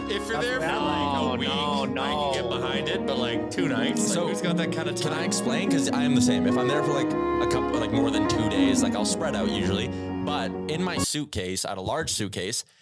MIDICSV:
0, 0, Header, 1, 4, 480
1, 0, Start_track
1, 0, Key_signature, 6, "major"
1, 0, Tempo, 430108
1, 892, Time_signature, 3, 2, 24, 8
1, 3750, Tempo, 415800
1, 9990, Tempo, 438276
1, 12482, End_track
2, 0, Start_track
2, 0, Title_t, "Violin"
2, 0, Program_c, 0, 40
2, 0, Note_on_c, 0, 73, 73
2, 621, Note_off_c, 0, 73, 0
2, 895, Note_on_c, 0, 63, 61
2, 984, Note_off_c, 0, 63, 0
2, 1136, Note_on_c, 0, 61, 45
2, 1251, Note_on_c, 0, 59, 46
2, 1268, Note_off_c, 0, 61, 0
2, 1360, Note_off_c, 0, 59, 0
2, 1367, Note_on_c, 0, 58, 57
2, 1456, Note_off_c, 0, 58, 0
2, 1615, Note_on_c, 0, 56, 53
2, 1719, Note_on_c, 0, 66, 41
2, 1736, Note_off_c, 0, 56, 0
2, 1844, Note_off_c, 0, 66, 0
2, 1855, Note_on_c, 0, 56, 52
2, 2312, Note_on_c, 0, 66, 54
2, 2329, Note_off_c, 0, 56, 0
2, 3029, Note_on_c, 0, 56, 58
2, 3046, Note_off_c, 0, 66, 0
2, 3267, Note_on_c, 0, 58, 58
2, 3284, Note_off_c, 0, 56, 0
2, 3744, Note_off_c, 0, 58, 0
2, 3764, Note_on_c, 0, 71, 46
2, 5163, Note_off_c, 0, 71, 0
2, 5186, Note_on_c, 0, 73, 53
2, 6590, Note_off_c, 0, 73, 0
2, 6623, Note_on_c, 0, 71, 60
2, 8021, Note_off_c, 0, 71, 0
2, 8069, Note_on_c, 0, 71, 62
2, 9006, Note_off_c, 0, 71, 0
2, 9020, Note_on_c, 0, 71, 58
2, 9492, Note_off_c, 0, 71, 0
2, 9506, Note_on_c, 0, 70, 59
2, 9989, Note_on_c, 0, 71, 56
2, 10005, Note_off_c, 0, 70, 0
2, 10455, Note_off_c, 0, 71, 0
2, 10467, Note_on_c, 0, 71, 56
2, 10933, Note_on_c, 0, 70, 50
2, 10950, Note_off_c, 0, 71, 0
2, 12167, Note_off_c, 0, 70, 0
2, 12399, Note_on_c, 0, 73, 85
2, 12482, Note_off_c, 0, 73, 0
2, 12482, End_track
3, 0, Start_track
3, 0, Title_t, "Grand piano"
3, 0, Program_c, 1, 0
3, 0, Control_c, 1, 64, 127
3, 0, Note_on_c, 1, 37, 49
3, 0, Note_on_c, 1, 44, 37
3, 0, Note_on_c, 1, 61, 38
3, 151, Note_on_c, 1, 68, 34
3, 306, Note_off_c, 1, 61, 0
3, 386, Note_on_c, 1, 61, 37
3, 548, Note_off_c, 1, 68, 0
3, 642, Note_on_c, 1, 53, 39
3, 786, Note_off_c, 1, 61, 0
3, 843, Note_off_c, 1, 37, 0
3, 888, Note_off_c, 1, 53, 0
3, 888, Note_on_c, 1, 42, 42
3, 915, Control_c, 1, 64, 0
3, 925, Note_off_c, 1, 44, 0
3, 1073, Control_c, 1, 64, 127
3, 1130, Note_on_c, 1, 49, 34
3, 1370, Note_on_c, 1, 58, 35
3, 1374, Note_on_c, 1, 61, 34
3, 1381, Note_on_c, 1, 70, 37
3, 1515, Note_off_c, 1, 49, 0
3, 1586, Note_off_c, 1, 58, 0
3, 1588, Note_off_c, 1, 61, 0
3, 1592, Note_off_c, 1, 70, 0
3, 1617, Note_on_c, 1, 58, 30
3, 1833, Note_off_c, 1, 58, 0
3, 1850, Note_on_c, 1, 58, 36
3, 1853, Note_on_c, 1, 61, 36
3, 1857, Note_on_c, 1, 70, 39
3, 2065, Note_off_c, 1, 58, 0
3, 2066, Note_off_c, 1, 61, 0
3, 2068, Note_off_c, 1, 70, 0
3, 2087, Note_on_c, 1, 49, 38
3, 2282, Note_off_c, 1, 42, 0
3, 2319, Note_on_c, 1, 39, 43
3, 2327, Note_off_c, 1, 49, 0
3, 2349, Control_c, 1, 64, 0
3, 2497, Control_c, 1, 64, 127
3, 2571, Note_on_c, 1, 46, 36
3, 2813, Note_on_c, 1, 58, 37
3, 2814, Note_on_c, 1, 63, 37
3, 2816, Note_on_c, 1, 70, 41
3, 2948, Note_off_c, 1, 46, 0
3, 3021, Note_off_c, 1, 58, 0
3, 3022, Note_off_c, 1, 63, 0
3, 3023, Note_off_c, 1, 70, 0
3, 3042, Note_on_c, 1, 58, 33
3, 3265, Note_off_c, 1, 58, 0
3, 3282, Note_on_c, 1, 58, 35
3, 3289, Note_on_c, 1, 63, 36
3, 3291, Note_on_c, 1, 70, 37
3, 3493, Note_off_c, 1, 58, 0
3, 3497, Note_off_c, 1, 63, 0
3, 3498, Note_off_c, 1, 70, 0
3, 3521, Note_on_c, 1, 46, 40
3, 3702, Note_off_c, 1, 39, 0
3, 3752, Note_off_c, 1, 46, 0
3, 3754, Note_on_c, 1, 44, 52
3, 3772, Control_c, 1, 64, 0
3, 3961, Control_c, 1, 64, 127
3, 3987, Note_on_c, 1, 51, 39
3, 4223, Note_on_c, 1, 59, 39
3, 4231, Note_on_c, 1, 63, 41
3, 4233, Note_on_c, 1, 68, 44
3, 4375, Note_off_c, 1, 51, 0
3, 4445, Note_off_c, 1, 59, 0
3, 4449, Note_off_c, 1, 63, 0
3, 4450, Note_off_c, 1, 68, 0
3, 4465, Note_on_c, 1, 59, 35
3, 4710, Note_off_c, 1, 59, 0
3, 4727, Note_on_c, 1, 59, 40
3, 4735, Note_on_c, 1, 63, 38
3, 4737, Note_on_c, 1, 68, 41
3, 4941, Note_off_c, 1, 59, 0
3, 4945, Note_off_c, 1, 63, 0
3, 4946, Note_off_c, 1, 68, 0
3, 4968, Note_on_c, 1, 51, 46
3, 5161, Note_off_c, 1, 44, 0
3, 5206, Note_off_c, 1, 51, 0
3, 5210, Note_on_c, 1, 46, 55
3, 5226, Control_c, 1, 64, 0
3, 5410, Control_c, 1, 64, 127
3, 5444, Note_on_c, 1, 54, 44
3, 5697, Note_on_c, 1, 58, 45
3, 5701, Note_on_c, 1, 61, 46
3, 5704, Note_on_c, 1, 66, 45
3, 5828, Note_off_c, 1, 54, 0
3, 5905, Note_off_c, 1, 58, 0
3, 5908, Note_off_c, 1, 61, 0
3, 5910, Note_off_c, 1, 66, 0
3, 5923, Note_on_c, 1, 58, 38
3, 6138, Note_off_c, 1, 58, 0
3, 6156, Note_on_c, 1, 58, 44
3, 6164, Note_on_c, 1, 61, 40
3, 6168, Note_on_c, 1, 66, 48
3, 6366, Note_off_c, 1, 58, 0
3, 6371, Note_off_c, 1, 61, 0
3, 6373, Note_off_c, 1, 66, 0
3, 6392, Note_on_c, 1, 54, 47
3, 6588, Note_off_c, 1, 46, 0
3, 6627, Note_off_c, 1, 54, 0
3, 6635, Note_on_c, 1, 44, 62
3, 6646, Control_c, 1, 64, 0
3, 6852, Control_c, 1, 64, 127
3, 6871, Note_on_c, 1, 51, 43
3, 7103, Note_on_c, 1, 59, 49
3, 7106, Note_on_c, 1, 63, 43
3, 7111, Note_on_c, 1, 68, 52
3, 7251, Note_off_c, 1, 51, 0
3, 7320, Note_off_c, 1, 59, 0
3, 7322, Note_off_c, 1, 63, 0
3, 7325, Note_off_c, 1, 68, 0
3, 7343, Note_on_c, 1, 59, 46
3, 7576, Note_off_c, 1, 59, 0
3, 7593, Note_on_c, 1, 59, 46
3, 7595, Note_on_c, 1, 63, 49
3, 7596, Note_on_c, 1, 68, 49
3, 7808, Note_off_c, 1, 59, 0
3, 7809, Note_off_c, 1, 63, 0
3, 7809, Note_off_c, 1, 68, 0
3, 7833, Note_on_c, 1, 51, 51
3, 8030, Note_off_c, 1, 44, 0
3, 8066, Note_on_c, 1, 37, 60
3, 8071, Note_off_c, 1, 51, 0
3, 8091, Control_c, 1, 64, 0
3, 8306, Control_c, 1, 64, 127
3, 8316, Note_on_c, 1, 44, 49
3, 8547, Note_on_c, 1, 59, 46
3, 8550, Note_on_c, 1, 61, 45
3, 8557, Note_on_c, 1, 68, 52
3, 8695, Note_off_c, 1, 44, 0
3, 8762, Note_off_c, 1, 59, 0
3, 8764, Note_off_c, 1, 61, 0
3, 8767, Note_off_c, 1, 68, 0
3, 8782, Note_on_c, 1, 59, 46
3, 9007, Note_off_c, 1, 59, 0
3, 9024, Note_on_c, 1, 59, 45
3, 9026, Note_on_c, 1, 61, 45
3, 9033, Note_on_c, 1, 68, 49
3, 9240, Note_off_c, 1, 59, 0
3, 9241, Note_off_c, 1, 61, 0
3, 9245, Note_off_c, 1, 68, 0
3, 9272, Note_on_c, 1, 44, 52
3, 9460, Note_off_c, 1, 37, 0
3, 9499, Note_on_c, 1, 39, 59
3, 9508, Note_off_c, 1, 44, 0
3, 9527, Control_c, 1, 64, 0
3, 9707, Control_c, 1, 64, 127
3, 9742, Note_on_c, 1, 63, 45
3, 9750, Note_on_c, 1, 66, 49
3, 9963, Note_off_c, 1, 63, 0
3, 9967, Note_off_c, 1, 66, 0
3, 9972, Note_off_c, 1, 39, 0
3, 9990, Note_on_c, 1, 44, 55
3, 10010, Control_c, 1, 64, 0
3, 10174, Control_c, 1, 64, 127
3, 10224, Note_on_c, 1, 63, 41
3, 10232, Note_on_c, 1, 68, 45
3, 10433, Note_off_c, 1, 63, 0
3, 10437, Note_off_c, 1, 68, 0
3, 10441, Note_off_c, 1, 44, 0
3, 10451, Note_on_c, 1, 37, 56
3, 10476, Control_c, 1, 64, 0
3, 10643, Control_c, 1, 64, 127
3, 10686, Note_on_c, 1, 61, 45
3, 10688, Note_on_c, 1, 65, 50
3, 10909, Note_off_c, 1, 61, 0
3, 10910, Note_off_c, 1, 65, 0
3, 10921, Note_off_c, 1, 37, 0
3, 10939, Note_on_c, 1, 42, 52
3, 10958, Control_c, 1, 64, 0
3, 11168, Control_c, 1, 64, 127
3, 11186, Note_on_c, 1, 49, 44
3, 11435, Note_on_c, 1, 58, 39
3, 11437, Note_on_c, 1, 66, 43
3, 11438, Note_on_c, 1, 61, 43
3, 11581, Note_off_c, 1, 49, 0
3, 11654, Note_off_c, 1, 58, 0
3, 11655, Note_off_c, 1, 66, 0
3, 11656, Note_off_c, 1, 61, 0
3, 11675, Note_on_c, 1, 58, 39
3, 11906, Note_off_c, 1, 58, 0
3, 11922, Note_on_c, 1, 58, 39
3, 11927, Note_on_c, 1, 61, 41
3, 11929, Note_on_c, 1, 66, 44
3, 12134, Note_off_c, 1, 58, 0
3, 12136, Note_off_c, 1, 61, 0
3, 12137, Note_off_c, 1, 66, 0
3, 12155, Note_on_c, 1, 49, 46
3, 12349, Note_off_c, 1, 42, 0
3, 12392, Note_off_c, 1, 49, 0
3, 12396, Note_on_c, 1, 42, 58
3, 12399, Note_on_c, 1, 30, 58
3, 12413, Control_c, 1, 64, 0
3, 12482, Note_off_c, 1, 30, 0
3, 12482, Note_off_c, 1, 42, 0
3, 12482, End_track
4, 0, Start_track
4, 0, Title_t, "Cello"
4, 0, Program_c, 2, 42
4, 0, Note_on_c, 2, 65, 52
4, 623, Note_off_c, 2, 65, 0
4, 878, Note_on_c, 2, 63, 66
4, 1121, Note_on_c, 2, 61, 52
4, 1138, Note_off_c, 2, 63, 0
4, 1227, Note_off_c, 2, 61, 0
4, 1234, Note_on_c, 2, 59, 53
4, 1343, Note_off_c, 2, 59, 0
4, 1350, Note_on_c, 2, 58, 59
4, 1585, Note_off_c, 2, 58, 0
4, 1592, Note_on_c, 2, 56, 53
4, 1643, Note_off_c, 2, 56, 0
4, 1708, Note_on_c, 2, 54, 55
4, 1760, Note_off_c, 2, 54, 0
4, 1827, Note_on_c, 2, 56, 60
4, 2306, Note_off_c, 2, 56, 0
4, 2324, Note_on_c, 2, 54, 63
4, 3046, Note_on_c, 2, 56, 57
4, 3063, Note_off_c, 2, 54, 0
4, 3278, Note_on_c, 2, 58, 65
4, 3295, Note_off_c, 2, 56, 0
4, 3723, Note_off_c, 2, 58, 0
4, 3729, Note_on_c, 2, 63, 68
4, 3821, Note_off_c, 2, 63, 0
4, 3994, Note_on_c, 2, 61, 67
4, 4041, Note_off_c, 2, 61, 0
4, 4112, Note_on_c, 2, 59, 64
4, 4159, Note_off_c, 2, 59, 0
4, 4229, Note_on_c, 2, 58, 72
4, 4476, Note_on_c, 2, 56, 67
4, 4493, Note_off_c, 2, 58, 0
4, 4608, Note_on_c, 2, 54, 60
4, 4625, Note_off_c, 2, 56, 0
4, 4722, Note_off_c, 2, 54, 0
4, 4737, Note_on_c, 2, 56, 73
4, 4957, Note_on_c, 2, 53, 71
4, 4975, Note_off_c, 2, 56, 0
4, 5203, Note_on_c, 2, 54, 69
4, 5221, Note_off_c, 2, 53, 0
4, 5929, Note_on_c, 2, 56, 75
4, 5947, Note_off_c, 2, 54, 0
4, 6160, Note_off_c, 2, 56, 0
4, 6171, Note_on_c, 2, 58, 78
4, 6261, Note_off_c, 2, 58, 0
4, 6409, Note_on_c, 2, 61, 82
4, 6500, Note_off_c, 2, 61, 0
4, 6637, Note_on_c, 2, 59, 85
4, 7365, Note_on_c, 2, 66, 86
4, 7383, Note_off_c, 2, 59, 0
4, 7597, Note_on_c, 2, 65, 80
4, 7615, Note_off_c, 2, 66, 0
4, 7958, Note_on_c, 2, 63, 77
4, 7975, Note_off_c, 2, 65, 0
4, 8075, Note_on_c, 2, 65, 96
4, 8093, Note_off_c, 2, 63, 0
4, 8785, Note_off_c, 2, 65, 0
4, 8792, Note_on_c, 2, 63, 79
4, 8884, Note_off_c, 2, 63, 0
4, 9022, Note_on_c, 2, 61, 84
4, 9114, Note_off_c, 2, 61, 0
4, 9257, Note_on_c, 2, 63, 92
4, 9389, Note_on_c, 2, 65, 82
4, 9407, Note_off_c, 2, 63, 0
4, 9507, Note_on_c, 2, 63, 88
4, 9524, Note_off_c, 2, 65, 0
4, 9741, Note_off_c, 2, 63, 0
4, 9748, Note_on_c, 2, 61, 76
4, 9873, Note_on_c, 2, 59, 77
4, 9890, Note_off_c, 2, 61, 0
4, 9984, Note_off_c, 2, 59, 0
4, 9991, Note_on_c, 2, 58, 81
4, 10217, Note_off_c, 2, 58, 0
4, 10223, Note_on_c, 2, 56, 71
4, 10336, Note_off_c, 2, 56, 0
4, 10358, Note_on_c, 2, 54, 62
4, 10456, Note_off_c, 2, 54, 0
4, 10463, Note_on_c, 2, 56, 78
4, 10710, Note_on_c, 2, 58, 80
4, 10726, Note_off_c, 2, 56, 0
4, 10846, Note_on_c, 2, 56, 67
4, 10862, Note_off_c, 2, 58, 0
4, 10953, Note_off_c, 2, 56, 0
4, 10974, Note_on_c, 2, 54, 68
4, 11916, Note_off_c, 2, 54, 0
4, 12404, Note_on_c, 2, 49, 68
4, 12482, Note_off_c, 2, 49, 0
4, 12482, End_track
0, 0, End_of_file